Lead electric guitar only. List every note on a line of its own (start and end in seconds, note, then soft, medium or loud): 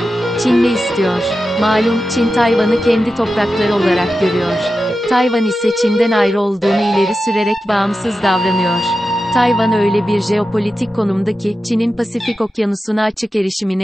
0.00 0.20 G#4 medium
0.22 0.34 A#4 medium
0.36 0.48 G#4 medium
0.49 0.61 F4 medium
0.63 0.75 A#4 medium
0.75 0.88 C#5 medium
0.90 1.03 A#4 medium
1.03 1.16 G#4 medium
1.18 1.31 C#5 medium
1.31 1.45 D#5 medium
1.45 1.58 C#5 medium
1.59 1.72 A#4 medium
1.74 2.93 A#4 medium
3.26 3.51 G#4 medium
3.53 3.65 A4 medium
3.66 3.79 G#4 medium
3.80 3.92 F4 medium
3.94 4.06 A4 medium
4.08 4.20 D#5 medium
4.21 4.34 A4 medium
4.34 4.47 G#4 medium
4.49 4.62 D#5 medium
4.64 4.77 D#5 medium
4.77 4.89 C#5 medium
4.90 5.03 A#4 medium
5.04 6.28 A#4 loud
6.63 6.77 C#5 medium
6.63 6.77 F5 medium
6.78 6.91 F5 medium
6.78 6.92 G#5 medium
6.94 7.07 C#5 medium
6.94 7.07 A#5 medium
7.08 7.53 A5 medium
8.24 12.29 A#5 medium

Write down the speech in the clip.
Çin ne istiyor? Malum, Çin Tayvan'ı kendi toprakları olarak görüyor. Tayvan ise Çin'den ayrı olduğunu ileri sürerek bağımsız davranıyor. Tayvan öyle bir jeopolitik konumda ki, Çin'in Pasifik Okyanusu'na açık erişimini